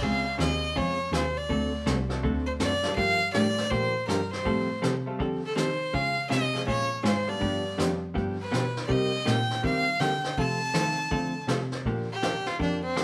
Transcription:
0.02 C#2 C#3 G#3 C4 F4 G#4 F5, brush sweep, kick
0.38 D#2 C#3 G#3 C4 C#4 F4 G#4 D#5, snare, hi-hat pedal
0.76 F2 C#3 G#3 C4 F4 G#4 C#5, brush sweep, kick
1.12 D#2 C#3 G#3 C4 F4 G#4 C5, snare, hi-hat pedal
1.37 D5
1.49 D2 D3 A3 C4 F#4 A4, brush sweep, kick
1.86 C2 D3 A3 C4 F#4 A4, snare, hi-hat pedal
2.09 A3 C4 D4 F#4 A4, snare
2.23 D2 D3 A3 C4 F#4 A4, brush sweep, kick
2.46 C5
2.60 F#2 D3 A3 C4 F#4 A4 D5, snare, hi-hat pedal
2.83 F#2 G3 A#3 D4 F4 A4, snare
2.96 G2 D3 F3 A#3 D4 G4 F5, brush sweep, kick
3.33 A2 D3 F3 G3 A#3 D4 F4 G4 D5, snare, hi-hat pedal
3.58 snare
3.70 A#2 D3 F3 A#3 D4 G4 C5, brush sweep, kick
4.07 G2 D3 F3 A#3 D4 G4 A#4, snare, hi-hat pedal
4.23 A#4
4.31 C5, snare
4.44 A2 F3 G3 A3 C4 F4 G4 A4, brush sweep, kick
4.82 C3 F3 G3 C4 G4 A4, snare, hi-hat pedal
5.06 G3 A3 C4 F4 A4
5.19 D3 F3 G3 C4 G4 A4, brush sweep, kick
5.46 A4
5.56 D#3 F3 G3 C4 G4 A4 C5, snare, hi-hat pedal
5.93 C#3 G#3 C#4 F4 G#4 F5, brush sweep, kick
6.18 C#3
6.29 C3 C#3 G#3 C#4 F4 G#4 D#5, snare, hi-hat pedal
6.53 C3 F3 G#3 C#4 F4 G#4, snare
6.67 A#2 C#3 G#3 C#4 F4 G#4 C#5, brush sweep, kick
7.03 G#2 C#3 G#3 C#4 F4 G#4 C5, snare, hi-hat pedal
7.27 G3 B3 D4 F4 A4 D5
7.40 G2 D3 F3 B3 D4 G4, brush sweep, kick
7.78 F2 D3 F3 G3 B3 D4 F4 G4, snare, hi-hat pedal
8.14 G2 D3 F3 B3 D4 G4, brush sweep, kick
8.41 B4
8.51 B2 D3 F3 B3 D4 G4, snare, hi-hat pedal
8.77 snare
8.86 C3 G3 A#3 C4 D#4 G4 D5, brush sweep, kick
8.91 D#5
9.25 A#2 C3 G3 A#3 D#4 G4 G5, snare, hi-hat pedal
9.51 snare
9.62 C3 D#3 G3 A#3 C4 D#4 G4 F5, brush sweep, kick
10.00 C3 D3 G3 A#3 D#4 G4 G5, snare, hi-hat pedal
10.24 snare
10.37 C3 F3 A3 C4 F4 A4 A5, brush sweep, kick
10.74 D#3 F3 A3 C4 F4 A4, snare, hi-hat pedal
11.11 D3 F3 A3 C4 F4 A4, brush sweep, kick
11.48 C3 F3 A3 C4 F4 A4, snare, hi-hat pedal
11.72 snare
11.85 A#2 D3 F3 A#3 D4 G4, brush sweep, kick
12.12 G4
12.22 D3 F3 A#3 D4 F4 G4, snare, hi-hat pedal
12.46 F4, snare
12.59 F2 D3 F3 A#3 D4 G4, brush sweep, kick
12.82 C4
12.96 D3 F3 A#3 D4 G4, snare, hi-hat pedal

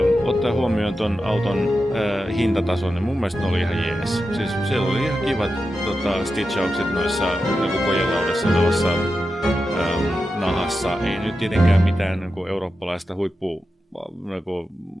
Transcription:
Already playing: A#4
0.01 C2 C4 E5 G5
0.17 F1 F2 C4 G#4 F5 G#5
0.32 F1 F2 C4 F5 G#5
0.43 A#4
0.49 F1 F2 C4 C5 F5 G#5
0.67 F1 F2 C4 F5 G#5
0.84 F1 F2 C4 F5 G#5
1.02 F1 F2 C4 F5 G#5
1.18 A#1 A#2 C#4 A#4 F5 A#5
1.53 C#2 G#4
1.88 C2 C#4 G4 E5 A#5
2.17 E4
2.25 F1 F2 C4 E4 F5 G#5
2.61 C4 F4 F5 G#5
3.33 G#1 F2 G#2 G#3 G#4 G#5
3.58 G2 G3 G4 G5
3.67 G#1 G#2 G#3 G#4 G#5 F6
4.02 A#1 A#2 A#3 A#4 A#5
4.27 G#2 G#3 G#4 G#5
4.36 G1 G2 G3 G4 G5 G6
4.71 C2 C3 C4 C5 C6 D#6
5.06 G6
5.21 G1 G2 G3 G4 G5
5.37 C#2 F3 F4 G#4 F5 G#5 F6
5.42 G#3
5.55 A#3 A#4 A#5
5.72 C4 C5 C6 D#6
5.99 C#4 C#5 C#6
6.08 A#3 A#4 A#5 C#6
6.24 G#3 G#4 G#5
6.42 G3 A#3 A#4 A#5 F6
6.75 F3 F4 F5
6.92 G#3 G#4 G#5
7.09 A#3 A#4 A#5
7.41 C2 C3 G3 C4 E4 C5 E5 C6 E6
7.66 C#4 C#5 C#6
7.74 C2 C3 G3 C4 C5 C6 G6
7.92 C2 G3 E4
8.07 A#3 A#4 A#5
8.42 F1 F2 G#3 F4 G#4 F5 G#5 F6
8.67 A#3 A#4 A#5
8.75 F1 F2 C3 G#3 C4 C5 C6 D#6
8.92 F1 F2 G#3 F4
9.42 C#2 C#3 G#3 C#4 F4 C#5 C#6
9.66 C4 C5 C6
9.75 C#2 C#3 G#3 A#3 A#4 A#5
9.93 C#2 C#3 G#3 F4
10.01 G#3 G#4 G#5
10.09 F#3 A#3 F#4 F#5 C#6
10.35 G#3 G#4 G#5
10.43 C2 C3 G3 A#3 F4 G4 F5 G5 C6
10.79 C2 C3 F3 A#3 F4 F5
10.97 C2 C3 C#3 A#3 C#4 F4 C#5
11.16 C3 E3 E4 C#5 E5 E6
11.25 C3
11.33 C3
11.42 C3
11.53 F1 F2 G#3 C4 F4 C5 F5 F6

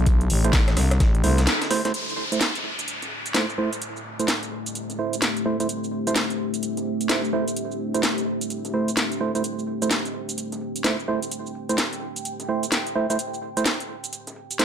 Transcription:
Already playing: B1 D4 G4 C5 A5
0.06 kick, closed hi-hat
0.21 closed hi-hat
0.30 A1, closed hi-hat, open hi-hat
0.44 A3 E4 C5, closed hi-hat
0.53 A1, kick, snare, closed hi-hat
0.68 cross-stick, snare, closed hi-hat
0.77 C2, cross-stick, snare, closed hi-hat, open hi-hat
0.91 cross-stick, snare, closed hi-hat
1.00 A1, kick, snare, closed hi-hat
1.15 closed hi-hat
1.24 C2 A3 E4 C5, snare, closed hi-hat, open hi-hat
1.38 snare, closed hi-hat
1.47 snare, closed hi-hat
1.62 snare, closed hi-hat
1.71 A3 E4 C5, snare, closed hi-hat, open hi-hat
1.85 A3 E4 C5, snare, closed hi-hat
1.94 A3, closed hi-hat, downlifter, shaker
2.09 D4 E5, closed hi-hat, shaker
2.17 closed hi-hat
2.30 A3 E4 G4 C5, closed hi-hat, shaker
2.41 snare, closed hi-hat, shaker
2.55 snare, closed hi-hat, shaker
2.64 closed hi-hat
2.79 closed hi-hat, shaker
2.88 closed hi-hat, shaker
3.02 snare, closed hi-hat, shaker
3.11 closed hi-hat
3.26 closed hi-hat, shaker
3.34 A3 E4 C5, snare, closed hi-hat, shaker
3.50 shaker
3.58 A3 E4 C5, snare
3.73 closed hi-hat, shaker
3.81 closed hi-hat, shaker
3.97 shaker
4.05 closed hi-hat
4.19 A3 E4 C5, closed hi-hat, shaker
4.28 snare, closed hi-hat, shaker
4.43 snare, closed hi-hat, shaker
4.52 closed hi-hat
4.66 closed hi-hat, shaker
4.75 closed hi-hat, shaker
4.90 snare, closed hi-hat, shaker
4.99 A3 E4 C5
5.13 closed hi-hat, shaker
5.22 snare, closed hi-hat, shaker
5.37 closed hi-hat, shaker
5.46 A3 E4 C5
5.60 A3 E4 C5, closed hi-hat, shaker
5.69 closed hi-hat, shaker
5.83 closed hi-hat, shaker
5.92 closed hi-hat
6.07 A3 E4 C5, closed hi-hat, shaker
6.16 snare, closed hi-hat, shaker
6.30 snare, closed hi-hat, shaker
6.39 closed hi-hat
6.54 closed hi-hat, shaker
6.63 closed hi-hat, shaker
6.77 snare, closed hi-hat, shaker
6.86 closed hi-hat
7.01 closed hi-hat, shaker
7.09 A3 E4 C5, snare, closed hi-hat, shaker
7.25 shaker
7.33 A3 E4 C5, snare
7.48 closed hi-hat, shaker
7.56 closed hi-hat, shaker
7.72 shaker
7.80 closed hi-hat
7.94 A3 E4 C5, closed hi-hat, shaker
8.03 snare, closed hi-hat, shaker
8.18 snare, closed hi-hat, shaker
8.27 closed hi-hat
8.41 closed hi-hat, shaker
8.50 closed hi-hat, shaker
8.65 snare, closed hi-hat, shaker
8.74 A3 E4 C5, closed hi-hat
8.88 closed hi-hat, shaker
8.97 snare, closed hi-hat, shaker
9.12 closed hi-hat, shaker
9.21 A3 E4 C5
9.35 A3 E4 C5, closed hi-hat, shaker
9.44 closed hi-hat, shaker
9.59 G5, closed hi-hat, shaker
9.67 closed hi-hat
9.82 A3 E4 C5, closed hi-hat, shaker
9.91 snare, closed hi-hat, shaker
10.05 snare, closed hi-hat, shaker
10.14 closed hi-hat
10.29 closed hi-hat, shaker
10.38 closed hi-hat, shaker
10.52 snare, closed hi-hat, shaker
10.61 closed hi-hat
10.76 closed hi-hat, shaker
10.84 A3 E4 C5, snare, closed hi-hat, shaker
11.00 shaker
11.08 A3 E4 C5, snare, closed hi-hat
11.22 closed hi-hat, shaker
11.31 closed hi-hat, shaker
11.46 shaker
11.55 closed hi-hat
11.69 A3 E4 C5, closed hi-hat, shaker
11.78 snare, closed hi-hat, shaker
11.93 snare, closed hi-hat, shaker
12.02 closed hi-hat
12.16 closed hi-hat, shaker
12.25 closed hi-hat, shaker
12.40 snare, closed hi-hat, shaker
12.49 A3 E4 C5, closed hi-hat
12.63 closed hi-hat, shaker
12.72 snare, closed hi-hat, shaker
12.87 closed hi-hat, shaker
12.96 A3 E4 C5, closed hi-hat
13.10 A3 E4 C5, closed hi-hat, shaker
13.19 closed hi-hat, shaker
13.33 closed hi-hat, shaker
13.42 closed hi-hat
13.57 A3 E4 C5, closed hi-hat, shaker
13.66 snare, closed hi-hat, shaker
13.80 snare, closed hi-hat, shaker
13.89 closed hi-hat
14.04 closed hi-hat, shaker
14.13 closed hi-hat, shaker
14.27 snare, closed hi-hat, shaker
14.36 closed hi-hat
14.51 closed hi-hat, shaker
14.59 A3 E4 C5, snare, closed hi-hat, shaker

